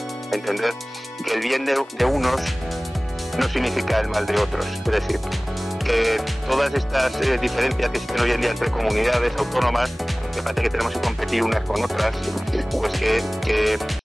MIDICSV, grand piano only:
0, 0, Header, 1, 2, 480
1, 0, Start_track
1, 0, Tempo, 476190
1, 94, Time_signature, 4, 2, 24, 8
1, 14104, End_track
2, 0, Start_track
2, 0, Title_t, "Grand piano"
2, 0, Program_c, 0, 0
2, 0, Note_on_c, 0, 47, 68
2, 0, Note_on_c, 0, 62, 66
2, 0, Note_on_c, 0, 69, 64
2, 0, Note_on_c, 0, 71, 67
2, 0, Note_on_c, 0, 73, 65
2, 0, Note_on_c, 0, 78, 79
2, 1989, Note_off_c, 0, 47, 0
2, 1989, Note_off_c, 0, 62, 0
2, 1989, Note_off_c, 0, 69, 0
2, 1989, Note_off_c, 0, 71, 0
2, 1989, Note_off_c, 0, 73, 0
2, 1989, Note_off_c, 0, 78, 0
2, 2013, Note_on_c, 0, 52, 89
2, 2013, Note_on_c, 0, 64, 85
2, 2013, Note_on_c, 0, 68, 83
2, 2013, Note_on_c, 0, 71, 85
2, 2013, Note_on_c, 0, 74, 83
2, 2014, Note_on_c, 0, 78, 102
2, 2177, Note_off_c, 0, 52, 0
2, 2177, Note_off_c, 0, 64, 0
2, 2177, Note_off_c, 0, 68, 0
2, 2177, Note_off_c, 0, 71, 0
2, 2177, Note_off_c, 0, 74, 0
2, 2177, Note_off_c, 0, 78, 0
2, 2393, Note_on_c, 0, 52, 98
2, 2393, Note_on_c, 0, 64, 88
2, 2393, Note_on_c, 0, 68, 88
2, 2393, Note_on_c, 0, 71, 88
2, 2393, Note_on_c, 0, 74, 88
2, 2393, Note_on_c, 0, 78, 106
2, 2591, Note_off_c, 0, 52, 0
2, 2591, Note_off_c, 0, 64, 0
2, 2591, Note_off_c, 0, 68, 0
2, 2591, Note_off_c, 0, 71, 0
2, 2591, Note_off_c, 0, 74, 0
2, 2591, Note_off_c, 0, 78, 0
2, 2633, Note_on_c, 0, 52, 90
2, 2633, Note_on_c, 0, 64, 84
2, 2633, Note_on_c, 0, 68, 84
2, 2633, Note_on_c, 0, 71, 85
2, 2633, Note_on_c, 0, 74, 84
2, 2633, Note_on_c, 0, 78, 101
2, 2767, Note_off_c, 0, 52, 0
2, 2767, Note_off_c, 0, 64, 0
2, 2767, Note_off_c, 0, 68, 0
2, 2767, Note_off_c, 0, 71, 0
2, 2767, Note_off_c, 0, 74, 0
2, 2767, Note_off_c, 0, 78, 0
2, 2973, Note_on_c, 0, 64, 81
2, 2973, Note_on_c, 0, 71, 81
2, 2974, Note_on_c, 0, 52, 89
2, 2974, Note_on_c, 0, 68, 81
2, 2974, Note_on_c, 0, 74, 80
2, 2974, Note_on_c, 0, 78, 97
2, 3319, Note_off_c, 0, 64, 0
2, 3320, Note_off_c, 0, 52, 0
2, 3320, Note_off_c, 0, 68, 0
2, 3320, Note_off_c, 0, 71, 0
2, 3320, Note_off_c, 0, 74, 0
2, 3320, Note_off_c, 0, 78, 0
2, 3353, Note_on_c, 0, 52, 87
2, 3353, Note_on_c, 0, 64, 79
2, 3353, Note_on_c, 0, 68, 77
2, 3353, Note_on_c, 0, 71, 80
2, 3353, Note_on_c, 0, 74, 76
2, 3353, Note_on_c, 0, 78, 88
2, 3487, Note_off_c, 0, 52, 0
2, 3487, Note_off_c, 0, 64, 0
2, 3487, Note_off_c, 0, 68, 0
2, 3487, Note_off_c, 0, 71, 0
2, 3487, Note_off_c, 0, 74, 0
2, 3487, Note_off_c, 0, 78, 0
2, 3593, Note_on_c, 0, 54, 96
2, 3593, Note_on_c, 0, 64, 83
2, 3593, Note_on_c, 0, 68, 88
2, 3593, Note_on_c, 0, 69, 88
2, 3593, Note_on_c, 0, 73, 87
2, 3593, Note_on_c, 0, 78, 108
2, 3909, Note_off_c, 0, 54, 0
2, 3909, Note_off_c, 0, 64, 0
2, 3909, Note_off_c, 0, 68, 0
2, 3909, Note_off_c, 0, 69, 0
2, 3909, Note_off_c, 0, 73, 0
2, 3909, Note_off_c, 0, 78, 0
2, 3933, Note_on_c, 0, 69, 82
2, 3933, Note_on_c, 0, 73, 83
2, 3934, Note_on_c, 0, 54, 92
2, 3934, Note_on_c, 0, 64, 85
2, 3934, Note_on_c, 0, 68, 84
2, 3934, Note_on_c, 0, 78, 101
2, 4097, Note_off_c, 0, 54, 0
2, 4097, Note_off_c, 0, 64, 0
2, 4097, Note_off_c, 0, 68, 0
2, 4097, Note_off_c, 0, 69, 0
2, 4097, Note_off_c, 0, 73, 0
2, 4097, Note_off_c, 0, 78, 0
2, 4313, Note_on_c, 0, 54, 99
2, 4313, Note_on_c, 0, 64, 86
2, 4313, Note_on_c, 0, 68, 83
2, 4313, Note_on_c, 0, 69, 85
2, 4313, Note_on_c, 0, 73, 90
2, 4313, Note_on_c, 0, 78, 106
2, 4511, Note_off_c, 0, 54, 0
2, 4511, Note_off_c, 0, 64, 0
2, 4511, Note_off_c, 0, 68, 0
2, 4511, Note_off_c, 0, 69, 0
2, 4511, Note_off_c, 0, 73, 0
2, 4511, Note_off_c, 0, 78, 0
2, 4553, Note_on_c, 0, 54, 94
2, 4553, Note_on_c, 0, 64, 84
2, 4553, Note_on_c, 0, 68, 84
2, 4553, Note_on_c, 0, 69, 86
2, 4553, Note_on_c, 0, 73, 85
2, 4553, Note_on_c, 0, 78, 104
2, 4687, Note_off_c, 0, 54, 0
2, 4687, Note_off_c, 0, 64, 0
2, 4687, Note_off_c, 0, 68, 0
2, 4687, Note_off_c, 0, 69, 0
2, 4687, Note_off_c, 0, 73, 0
2, 4687, Note_off_c, 0, 78, 0
2, 4894, Note_on_c, 0, 54, 87
2, 4894, Note_on_c, 0, 64, 80
2, 4894, Note_on_c, 0, 68, 80
2, 4894, Note_on_c, 0, 69, 79
2, 4894, Note_on_c, 0, 73, 81
2, 4894, Note_on_c, 0, 78, 99
2, 5239, Note_off_c, 0, 54, 0
2, 5240, Note_off_c, 0, 64, 0
2, 5240, Note_off_c, 0, 68, 0
2, 5240, Note_off_c, 0, 69, 0
2, 5240, Note_off_c, 0, 73, 0
2, 5240, Note_off_c, 0, 78, 0
2, 5273, Note_on_c, 0, 54, 86
2, 5273, Note_on_c, 0, 64, 75
2, 5273, Note_on_c, 0, 68, 77
2, 5273, Note_on_c, 0, 69, 80
2, 5273, Note_on_c, 0, 73, 76
2, 5273, Note_on_c, 0, 78, 94
2, 5407, Note_off_c, 0, 54, 0
2, 5407, Note_off_c, 0, 64, 0
2, 5407, Note_off_c, 0, 68, 0
2, 5407, Note_off_c, 0, 69, 0
2, 5407, Note_off_c, 0, 73, 0
2, 5407, Note_off_c, 0, 78, 0
2, 5513, Note_on_c, 0, 54, 92
2, 5513, Note_on_c, 0, 64, 86
2, 5513, Note_on_c, 0, 68, 88
2, 5513, Note_on_c, 0, 69, 86
2, 5513, Note_on_c, 0, 73, 87
2, 5513, Note_on_c, 0, 78, 107
2, 5829, Note_off_c, 0, 54, 0
2, 5829, Note_off_c, 0, 64, 0
2, 5829, Note_off_c, 0, 68, 0
2, 5829, Note_off_c, 0, 69, 0
2, 5829, Note_off_c, 0, 73, 0
2, 5829, Note_off_c, 0, 78, 0
2, 5853, Note_on_c, 0, 64, 84
2, 5853, Note_on_c, 0, 69, 82
2, 5853, Note_on_c, 0, 73, 84
2, 5854, Note_on_c, 0, 50, 93
2, 5854, Note_on_c, 0, 74, 87
2, 5854, Note_on_c, 0, 78, 101
2, 6017, Note_off_c, 0, 50, 0
2, 6017, Note_off_c, 0, 64, 0
2, 6017, Note_off_c, 0, 69, 0
2, 6017, Note_off_c, 0, 73, 0
2, 6017, Note_off_c, 0, 74, 0
2, 6017, Note_off_c, 0, 78, 0
2, 6233, Note_on_c, 0, 50, 95
2, 6233, Note_on_c, 0, 64, 88
2, 6233, Note_on_c, 0, 69, 90
2, 6233, Note_on_c, 0, 73, 89
2, 6233, Note_on_c, 0, 74, 87
2, 6233, Note_on_c, 0, 78, 107
2, 6431, Note_off_c, 0, 50, 0
2, 6431, Note_off_c, 0, 64, 0
2, 6431, Note_off_c, 0, 69, 0
2, 6431, Note_off_c, 0, 73, 0
2, 6431, Note_off_c, 0, 74, 0
2, 6431, Note_off_c, 0, 78, 0
2, 6473, Note_on_c, 0, 50, 92
2, 6473, Note_on_c, 0, 64, 83
2, 6473, Note_on_c, 0, 69, 86
2, 6473, Note_on_c, 0, 73, 84
2, 6473, Note_on_c, 0, 74, 84
2, 6473, Note_on_c, 0, 78, 101
2, 6607, Note_off_c, 0, 50, 0
2, 6607, Note_off_c, 0, 64, 0
2, 6607, Note_off_c, 0, 69, 0
2, 6607, Note_off_c, 0, 73, 0
2, 6607, Note_off_c, 0, 74, 0
2, 6607, Note_off_c, 0, 78, 0
2, 6813, Note_on_c, 0, 50, 88
2, 6813, Note_on_c, 0, 64, 81
2, 6813, Note_on_c, 0, 69, 83
2, 6813, Note_on_c, 0, 73, 83
2, 6813, Note_on_c, 0, 74, 82
2, 6813, Note_on_c, 0, 78, 96
2, 7159, Note_off_c, 0, 50, 0
2, 7159, Note_off_c, 0, 64, 0
2, 7159, Note_off_c, 0, 73, 0
2, 7159, Note_off_c, 0, 74, 0
2, 7160, Note_off_c, 0, 69, 0
2, 7160, Note_off_c, 0, 78, 0
2, 7193, Note_on_c, 0, 50, 85
2, 7193, Note_on_c, 0, 64, 78
2, 7193, Note_on_c, 0, 69, 76
2, 7193, Note_on_c, 0, 73, 76
2, 7193, Note_on_c, 0, 74, 77
2, 7193, Note_on_c, 0, 78, 91
2, 7327, Note_off_c, 0, 50, 0
2, 7327, Note_off_c, 0, 64, 0
2, 7327, Note_off_c, 0, 69, 0
2, 7327, Note_off_c, 0, 73, 0
2, 7327, Note_off_c, 0, 74, 0
2, 7327, Note_off_c, 0, 78, 0
2, 7433, Note_on_c, 0, 47, 95
2, 7433, Note_on_c, 0, 62, 86
2, 7433, Note_on_c, 0, 69, 88
2, 7433, Note_on_c, 0, 71, 88
2, 7433, Note_on_c, 0, 73, 90
2, 7433, Note_on_c, 0, 78, 108
2, 7749, Note_off_c, 0, 47, 0
2, 7749, Note_off_c, 0, 62, 0
2, 7749, Note_off_c, 0, 69, 0
2, 7749, Note_off_c, 0, 71, 0
2, 7749, Note_off_c, 0, 73, 0
2, 7749, Note_off_c, 0, 78, 0
2, 7774, Note_on_c, 0, 47, 95
2, 7774, Note_on_c, 0, 62, 87
2, 7774, Note_on_c, 0, 69, 86
2, 7774, Note_on_c, 0, 71, 84
2, 7774, Note_on_c, 0, 73, 85
2, 7774, Note_on_c, 0, 78, 104
2, 7937, Note_off_c, 0, 47, 0
2, 7937, Note_off_c, 0, 62, 0
2, 7937, Note_off_c, 0, 69, 0
2, 7937, Note_off_c, 0, 71, 0
2, 7937, Note_off_c, 0, 73, 0
2, 7937, Note_off_c, 0, 78, 0
2, 8153, Note_on_c, 0, 47, 98
2, 8153, Note_on_c, 0, 62, 89
2, 8153, Note_on_c, 0, 69, 84
2, 8153, Note_on_c, 0, 71, 89
2, 8153, Note_on_c, 0, 73, 88
2, 8153, Note_on_c, 0, 78, 104
2, 8351, Note_off_c, 0, 47, 0
2, 8351, Note_off_c, 0, 62, 0
2, 8351, Note_off_c, 0, 69, 0
2, 8351, Note_off_c, 0, 71, 0
2, 8351, Note_off_c, 0, 73, 0
2, 8351, Note_off_c, 0, 78, 0
2, 8393, Note_on_c, 0, 47, 89
2, 8393, Note_on_c, 0, 62, 83
2, 8393, Note_on_c, 0, 69, 83
2, 8393, Note_on_c, 0, 71, 81
2, 8393, Note_on_c, 0, 73, 85
2, 8393, Note_on_c, 0, 78, 98
2, 8527, Note_off_c, 0, 47, 0
2, 8527, Note_off_c, 0, 62, 0
2, 8527, Note_off_c, 0, 69, 0
2, 8527, Note_off_c, 0, 71, 0
2, 8527, Note_off_c, 0, 73, 0
2, 8527, Note_off_c, 0, 78, 0
2, 8733, Note_on_c, 0, 47, 89
2, 8733, Note_on_c, 0, 62, 77
2, 8733, Note_on_c, 0, 69, 79
2, 8733, Note_on_c, 0, 71, 80
2, 8733, Note_on_c, 0, 73, 81
2, 8733, Note_on_c, 0, 78, 96
2, 9079, Note_off_c, 0, 47, 0
2, 9079, Note_off_c, 0, 62, 0
2, 9079, Note_off_c, 0, 69, 0
2, 9079, Note_off_c, 0, 71, 0
2, 9079, Note_off_c, 0, 73, 0
2, 9079, Note_off_c, 0, 78, 0
2, 9213, Note_on_c, 0, 47, 98
2, 9213, Note_on_c, 0, 62, 91
2, 9213, Note_on_c, 0, 69, 90
2, 9213, Note_on_c, 0, 71, 91
2, 9213, Note_on_c, 0, 73, 90
2, 9213, Note_on_c, 0, 80, 104
2, 9332, Note_off_c, 0, 47, 0
2, 9332, Note_off_c, 0, 62, 0
2, 9332, Note_off_c, 0, 69, 0
2, 9332, Note_off_c, 0, 71, 0
2, 9332, Note_off_c, 0, 73, 0
2, 9332, Note_off_c, 0, 80, 0
2, 9353, Note_on_c, 0, 47, 73
2, 9353, Note_on_c, 0, 62, 73
2, 9353, Note_on_c, 0, 69, 71
2, 9353, Note_on_c, 0, 71, 70
2, 9353, Note_on_c, 0, 73, 68
2, 9353, Note_on_c, 0, 80, 83
2, 9438, Note_off_c, 0, 47, 0
2, 9438, Note_off_c, 0, 62, 0
2, 9438, Note_off_c, 0, 69, 0
2, 9438, Note_off_c, 0, 71, 0
2, 9438, Note_off_c, 0, 73, 0
2, 9438, Note_off_c, 0, 80, 0
2, 9453, Note_on_c, 0, 52, 94
2, 9453, Note_on_c, 0, 62, 91
2, 9453, Note_on_c, 0, 69, 88
2, 9453, Note_on_c, 0, 71, 87
2, 9453, Note_on_c, 0, 73, 86
2, 9453, Note_on_c, 0, 80, 102
2, 9669, Note_off_c, 0, 52, 0
2, 9669, Note_off_c, 0, 62, 0
2, 9669, Note_off_c, 0, 69, 0
2, 9669, Note_off_c, 0, 71, 0
2, 9669, Note_off_c, 0, 73, 0
2, 9669, Note_off_c, 0, 80, 0
2, 9693, Note_on_c, 0, 52, 92
2, 9693, Note_on_c, 0, 64, 86
2, 9693, Note_on_c, 0, 68, 83
2, 9693, Note_on_c, 0, 71, 80
2, 9693, Note_on_c, 0, 74, 81
2, 9693, Note_on_c, 0, 78, 100
2, 9857, Note_off_c, 0, 52, 0
2, 9857, Note_off_c, 0, 64, 0
2, 9857, Note_off_c, 0, 68, 0
2, 9857, Note_off_c, 0, 71, 0
2, 9857, Note_off_c, 0, 74, 0
2, 9857, Note_off_c, 0, 78, 0
2, 10073, Note_on_c, 0, 52, 99
2, 10073, Note_on_c, 0, 64, 89
2, 10073, Note_on_c, 0, 68, 90
2, 10073, Note_on_c, 0, 71, 88
2, 10073, Note_on_c, 0, 74, 83
2, 10073, Note_on_c, 0, 78, 104
2, 10271, Note_off_c, 0, 52, 0
2, 10271, Note_off_c, 0, 64, 0
2, 10271, Note_off_c, 0, 68, 0
2, 10271, Note_off_c, 0, 71, 0
2, 10271, Note_off_c, 0, 74, 0
2, 10271, Note_off_c, 0, 78, 0
2, 10313, Note_on_c, 0, 52, 92
2, 10313, Note_on_c, 0, 68, 84
2, 10314, Note_on_c, 0, 64, 84
2, 10314, Note_on_c, 0, 71, 81
2, 10314, Note_on_c, 0, 74, 87
2, 10314, Note_on_c, 0, 78, 101
2, 10447, Note_off_c, 0, 52, 0
2, 10447, Note_off_c, 0, 64, 0
2, 10447, Note_off_c, 0, 68, 0
2, 10447, Note_off_c, 0, 71, 0
2, 10447, Note_off_c, 0, 74, 0
2, 10447, Note_off_c, 0, 78, 0
2, 10654, Note_on_c, 0, 52, 88
2, 10654, Note_on_c, 0, 64, 80
2, 10654, Note_on_c, 0, 68, 83
2, 10654, Note_on_c, 0, 71, 78
2, 10654, Note_on_c, 0, 74, 83
2, 10654, Note_on_c, 0, 78, 100
2, 11000, Note_off_c, 0, 52, 0
2, 11000, Note_off_c, 0, 64, 0
2, 11000, Note_off_c, 0, 68, 0
2, 11000, Note_off_c, 0, 71, 0
2, 11000, Note_off_c, 0, 74, 0
2, 11000, Note_off_c, 0, 78, 0
2, 11033, Note_on_c, 0, 52, 85
2, 11033, Note_on_c, 0, 64, 75
2, 11033, Note_on_c, 0, 71, 76
2, 11033, Note_on_c, 0, 74, 77
2, 11033, Note_on_c, 0, 78, 94
2, 11034, Note_on_c, 0, 68, 79
2, 11167, Note_off_c, 0, 52, 0
2, 11167, Note_off_c, 0, 64, 0
2, 11167, Note_off_c, 0, 68, 0
2, 11167, Note_off_c, 0, 71, 0
2, 11167, Note_off_c, 0, 74, 0
2, 11167, Note_off_c, 0, 78, 0
2, 11273, Note_on_c, 0, 54, 98
2, 11273, Note_on_c, 0, 64, 88
2, 11273, Note_on_c, 0, 68, 89
2, 11273, Note_on_c, 0, 69, 89
2, 11273, Note_on_c, 0, 78, 105
2, 11274, Note_on_c, 0, 73, 89
2, 11589, Note_off_c, 0, 54, 0
2, 11589, Note_off_c, 0, 64, 0
2, 11589, Note_off_c, 0, 68, 0
2, 11589, Note_off_c, 0, 69, 0
2, 11589, Note_off_c, 0, 73, 0
2, 11589, Note_off_c, 0, 78, 0
2, 11613, Note_on_c, 0, 73, 83
2, 11614, Note_on_c, 0, 54, 92
2, 11614, Note_on_c, 0, 64, 83
2, 11614, Note_on_c, 0, 68, 86
2, 11614, Note_on_c, 0, 69, 82
2, 11614, Note_on_c, 0, 78, 101
2, 11777, Note_off_c, 0, 54, 0
2, 11777, Note_off_c, 0, 64, 0
2, 11777, Note_off_c, 0, 68, 0
2, 11777, Note_off_c, 0, 69, 0
2, 11777, Note_off_c, 0, 73, 0
2, 11777, Note_off_c, 0, 78, 0
2, 11993, Note_on_c, 0, 54, 96
2, 11993, Note_on_c, 0, 64, 89
2, 11993, Note_on_c, 0, 68, 90
2, 11993, Note_on_c, 0, 69, 88
2, 11993, Note_on_c, 0, 73, 85
2, 11993, Note_on_c, 0, 78, 105
2, 12191, Note_off_c, 0, 54, 0
2, 12191, Note_off_c, 0, 64, 0
2, 12191, Note_off_c, 0, 68, 0
2, 12191, Note_off_c, 0, 69, 0
2, 12191, Note_off_c, 0, 73, 0
2, 12191, Note_off_c, 0, 78, 0
2, 12233, Note_on_c, 0, 54, 91
2, 12233, Note_on_c, 0, 64, 85
2, 12233, Note_on_c, 0, 68, 85
2, 12233, Note_on_c, 0, 69, 85
2, 12233, Note_on_c, 0, 73, 86
2, 12233, Note_on_c, 0, 78, 101
2, 12367, Note_off_c, 0, 54, 0
2, 12367, Note_off_c, 0, 64, 0
2, 12367, Note_off_c, 0, 68, 0
2, 12367, Note_off_c, 0, 69, 0
2, 12367, Note_off_c, 0, 73, 0
2, 12367, Note_off_c, 0, 78, 0
2, 12574, Note_on_c, 0, 54, 92
2, 12574, Note_on_c, 0, 64, 82
2, 12574, Note_on_c, 0, 68, 81
2, 12574, Note_on_c, 0, 69, 82
2, 12574, Note_on_c, 0, 73, 78
2, 12574, Note_on_c, 0, 78, 102
2, 12920, Note_off_c, 0, 54, 0
2, 12920, Note_off_c, 0, 64, 0
2, 12920, Note_off_c, 0, 68, 0
2, 12920, Note_off_c, 0, 69, 0
2, 12920, Note_off_c, 0, 73, 0
2, 12920, Note_off_c, 0, 78, 0
2, 12953, Note_on_c, 0, 54, 84
2, 12953, Note_on_c, 0, 64, 76
2, 12953, Note_on_c, 0, 68, 79
2, 12953, Note_on_c, 0, 69, 77
2, 12953, Note_on_c, 0, 73, 79
2, 12953, Note_on_c, 0, 78, 96
2, 13087, Note_off_c, 0, 54, 0
2, 13087, Note_off_c, 0, 64, 0
2, 13087, Note_off_c, 0, 68, 0
2, 13087, Note_off_c, 0, 69, 0
2, 13087, Note_off_c, 0, 73, 0
2, 13087, Note_off_c, 0, 78, 0
2, 13193, Note_on_c, 0, 54, 95
2, 13193, Note_on_c, 0, 64, 91
2, 13193, Note_on_c, 0, 68, 89
2, 13193, Note_on_c, 0, 69, 88
2, 13193, Note_on_c, 0, 73, 87
2, 13193, Note_on_c, 0, 78, 108
2, 13509, Note_off_c, 0, 54, 0
2, 13509, Note_off_c, 0, 64, 0
2, 13509, Note_off_c, 0, 68, 0
2, 13509, Note_off_c, 0, 69, 0
2, 13509, Note_off_c, 0, 73, 0
2, 13509, Note_off_c, 0, 78, 0
2, 13533, Note_on_c, 0, 50, 90
2, 13533, Note_on_c, 0, 64, 85
2, 13533, Note_on_c, 0, 69, 87
2, 13533, Note_on_c, 0, 73, 85
2, 13533, Note_on_c, 0, 74, 87
2, 13533, Note_on_c, 0, 78, 102
2, 13697, Note_off_c, 0, 50, 0
2, 13697, Note_off_c, 0, 64, 0
2, 13697, Note_off_c, 0, 69, 0
2, 13697, Note_off_c, 0, 73, 0
2, 13697, Note_off_c, 0, 74, 0
2, 13697, Note_off_c, 0, 78, 0
2, 13913, Note_on_c, 0, 50, 97
2, 13913, Note_on_c, 0, 64, 89
2, 13913, Note_on_c, 0, 69, 87
2, 13913, Note_on_c, 0, 73, 89
2, 13913, Note_on_c, 0, 74, 87
2, 13913, Note_on_c, 0, 78, 106
2, 14104, Note_off_c, 0, 50, 0
2, 14104, Note_off_c, 0, 64, 0
2, 14104, Note_off_c, 0, 69, 0
2, 14104, Note_off_c, 0, 73, 0
2, 14104, Note_off_c, 0, 74, 0
2, 14104, Note_off_c, 0, 78, 0
2, 14104, End_track
0, 0, End_of_file